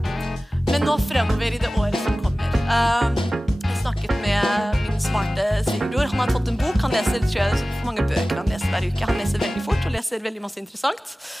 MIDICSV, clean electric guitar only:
0, 0, Header, 1, 3, 480
1, 0, Start_track
1, 0, Tempo, 623053
1, 42, Time_signature, 4, 2, 24, 8
1, 7686, End_track
2, 0, Start_track
2, 0, Title_t, "Clean electric guitar"
2, 0, Program_c, 0, 27
2, 31, Note_on_c, 0, 56, 91
2, 36, Note_on_c, 0, 62, 78
2, 40, Note_on_c, 0, 67, 80
2, 123, Note_off_c, 0, 56, 0
2, 123, Note_on_c, 0, 57, 91
2, 128, Note_off_c, 0, 62, 0
2, 128, Note_on_c, 0, 63, 78
2, 132, Note_off_c, 0, 67, 0
2, 132, Note_on_c, 0, 68, 80
2, 257, Note_off_c, 0, 57, 0
2, 260, Note_off_c, 0, 63, 0
2, 262, Note_off_c, 0, 68, 0
2, 876, Note_on_c, 0, 68, 85
2, 881, Note_on_c, 0, 63, 75
2, 889, Note_on_c, 0, 57, 59
2, 984, Note_off_c, 0, 57, 0
2, 987, Note_off_c, 0, 63, 0
2, 990, Note_off_c, 0, 68, 0
2, 1230, Note_on_c, 0, 57, 60
2, 1234, Note_on_c, 0, 63, 65
2, 1241, Note_on_c, 0, 69, 77
2, 1347, Note_off_c, 0, 69, 0
2, 1349, Note_off_c, 0, 63, 0
2, 1364, Note_off_c, 0, 57, 0
2, 1483, Note_on_c, 0, 57, 78
2, 1484, Note_on_c, 0, 63, 91
2, 1491, Note_on_c, 0, 68, 85
2, 1646, Note_off_c, 0, 57, 0
2, 1646, Note_off_c, 0, 63, 0
2, 1650, Note_off_c, 0, 68, 0
2, 1839, Note_on_c, 0, 68, 63
2, 1844, Note_on_c, 0, 63, 53
2, 1848, Note_on_c, 0, 57, 45
2, 1956, Note_off_c, 0, 57, 0
2, 1957, Note_off_c, 0, 68, 0
2, 1959, Note_off_c, 0, 63, 0
2, 1959, Note_on_c, 0, 58, 80
2, 1962, Note_on_c, 0, 65, 79
2, 1967, Note_on_c, 0, 68, 89
2, 2183, Note_off_c, 0, 58, 0
2, 2184, Note_off_c, 0, 65, 0
2, 2186, Note_off_c, 0, 68, 0
2, 2803, Note_on_c, 0, 68, 102
2, 2805, Note_on_c, 0, 65, 90
2, 2813, Note_on_c, 0, 58, 76
2, 2917, Note_off_c, 0, 58, 0
2, 2919, Note_off_c, 0, 65, 0
2, 2922, Note_off_c, 0, 68, 0
2, 3156, Note_on_c, 0, 58, 56
2, 3161, Note_on_c, 0, 65, 72
2, 3164, Note_on_c, 0, 68, 77
2, 3275, Note_off_c, 0, 68, 0
2, 3281, Note_off_c, 0, 65, 0
2, 3287, Note_off_c, 0, 58, 0
2, 3403, Note_on_c, 0, 58, 84
2, 3407, Note_on_c, 0, 65, 82
2, 3412, Note_on_c, 0, 68, 80
2, 3515, Note_off_c, 0, 68, 0
2, 3522, Note_off_c, 0, 65, 0
2, 3566, Note_off_c, 0, 58, 0
2, 3642, Note_on_c, 0, 58, 72
2, 3649, Note_on_c, 0, 65, 73
2, 3651, Note_on_c, 0, 70, 77
2, 3763, Note_off_c, 0, 65, 0
2, 3764, Note_off_c, 0, 70, 0
2, 3771, Note_off_c, 0, 58, 0
2, 3884, Note_on_c, 0, 54, 82
2, 3887, Note_on_c, 0, 60, 79
2, 3891, Note_on_c, 0, 65, 88
2, 4106, Note_off_c, 0, 54, 0
2, 4107, Note_off_c, 0, 60, 0
2, 4109, Note_off_c, 0, 65, 0
2, 4717, Note_on_c, 0, 65, 79
2, 4724, Note_on_c, 0, 60, 71
2, 4728, Note_on_c, 0, 54, 72
2, 4828, Note_off_c, 0, 54, 0
2, 4830, Note_off_c, 0, 60, 0
2, 4836, Note_off_c, 0, 65, 0
2, 5076, Note_on_c, 0, 54, 63
2, 5083, Note_on_c, 0, 60, 63
2, 5084, Note_on_c, 0, 66, 63
2, 5193, Note_off_c, 0, 60, 0
2, 5195, Note_off_c, 0, 66, 0
2, 5208, Note_off_c, 0, 54, 0
2, 5320, Note_on_c, 0, 54, 88
2, 5322, Note_on_c, 0, 60, 82
2, 5325, Note_on_c, 0, 65, 98
2, 5485, Note_off_c, 0, 54, 0
2, 5486, Note_off_c, 0, 60, 0
2, 5487, Note_off_c, 0, 65, 0
2, 5683, Note_on_c, 0, 65, 53
2, 5687, Note_on_c, 0, 60, 60
2, 5690, Note_on_c, 0, 54, 48
2, 5789, Note_off_c, 0, 65, 0
2, 5790, Note_off_c, 0, 60, 0
2, 5793, Note_on_c, 0, 61, 76
2, 5798, Note_on_c, 0, 65, 83
2, 5806, Note_on_c, 0, 70, 87
2, 5814, Note_off_c, 0, 54, 0
2, 6020, Note_off_c, 0, 61, 0
2, 6023, Note_off_c, 0, 65, 0
2, 6027, Note_off_c, 0, 70, 0
2, 6633, Note_on_c, 0, 70, 77
2, 6638, Note_on_c, 0, 65, 84
2, 6639, Note_on_c, 0, 61, 83
2, 6751, Note_off_c, 0, 61, 0
2, 6757, Note_off_c, 0, 65, 0
2, 6762, Note_off_c, 0, 70, 0
2, 7000, Note_on_c, 0, 61, 64
2, 7006, Note_on_c, 0, 65, 72
2, 7007, Note_on_c, 0, 70, 72
2, 7108, Note_off_c, 0, 70, 0
2, 7114, Note_off_c, 0, 65, 0
2, 7129, Note_off_c, 0, 61, 0
2, 7235, Note_on_c, 0, 61, 76
2, 7238, Note_on_c, 0, 65, 86
2, 7243, Note_on_c, 0, 70, 85
2, 7342, Note_off_c, 0, 70, 0
2, 7346, Note_off_c, 0, 65, 0
2, 7402, Note_off_c, 0, 61, 0
2, 7468, Note_on_c, 0, 61, 66
2, 7469, Note_on_c, 0, 65, 73
2, 7475, Note_on_c, 0, 72, 67
2, 7592, Note_off_c, 0, 72, 0
2, 7597, Note_off_c, 0, 65, 0
2, 7603, Note_off_c, 0, 61, 0
2, 7686, End_track
3, 0, Start_track
3, 0, Title_t, "Muted clean electric guitar strokes"
3, 402, Note_on_c, 9, 29, 44
3, 479, Note_off_c, 9, 29, 0
3, 516, Note_on_c, 9, 29, 48
3, 593, Note_off_c, 9, 29, 0
3, 637, Note_on_c, 9, 29, 35
3, 714, Note_off_c, 9, 29, 0
3, 993, Note_on_c, 9, 29, 38
3, 1070, Note_off_c, 9, 29, 0
3, 1350, Note_on_c, 9, 29, 37
3, 1427, Note_off_c, 9, 29, 0
3, 1724, Note_on_c, 9, 29, 45
3, 1801, Note_off_c, 9, 29, 0
3, 2331, Note_on_c, 9, 29, 40
3, 2408, Note_off_c, 9, 29, 0
3, 2443, Note_on_c, 9, 29, 50
3, 2520, Note_off_c, 9, 29, 0
3, 2567, Note_on_c, 9, 29, 44
3, 2644, Note_off_c, 9, 29, 0
3, 2927, Note_on_c, 9, 29, 47
3, 3004, Note_off_c, 9, 29, 0
3, 3284, Note_on_c, 9, 29, 47
3, 3361, Note_off_c, 9, 29, 0
3, 3524, Note_on_c, 9, 29, 43
3, 3601, Note_off_c, 9, 29, 0
3, 3767, Note_on_c, 9, 29, 45
3, 3844, Note_off_c, 9, 29, 0
3, 4243, Note_on_c, 9, 29, 52
3, 4320, Note_off_c, 9, 29, 0
3, 4362, Note_on_c, 9, 29, 38
3, 4439, Note_off_c, 9, 29, 0
3, 4481, Note_on_c, 9, 29, 50
3, 4558, Note_off_c, 9, 29, 0
3, 5198, Note_on_c, 9, 29, 43
3, 5275, Note_off_c, 9, 29, 0
3, 5561, Note_on_c, 9, 29, 45
3, 5638, Note_off_c, 9, 29, 0
3, 6164, Note_on_c, 9, 29, 48
3, 6241, Note_off_c, 9, 29, 0
3, 6285, Note_on_c, 9, 29, 43
3, 6362, Note_off_c, 9, 29, 0
3, 6398, Note_on_c, 9, 29, 48
3, 6475, Note_off_c, 9, 29, 0
3, 6761, Note_on_c, 9, 29, 42
3, 6838, Note_off_c, 9, 29, 0
3, 7117, Note_on_c, 9, 29, 51
3, 7194, Note_off_c, 9, 29, 0
3, 7351, Note_on_c, 9, 29, 48
3, 7428, Note_off_c, 9, 29, 0
3, 7595, Note_on_c, 9, 29, 41
3, 7672, Note_off_c, 9, 29, 0
3, 7686, End_track
0, 0, End_of_file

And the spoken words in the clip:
Men nå fremover i det året som kommer um, jeg snakket med min smarte svigerbror. Han har fått en bok. Han leser tror jeg, for mange bøker han leser hver uke. Han leser veldig fort og leser veldig masse interessant.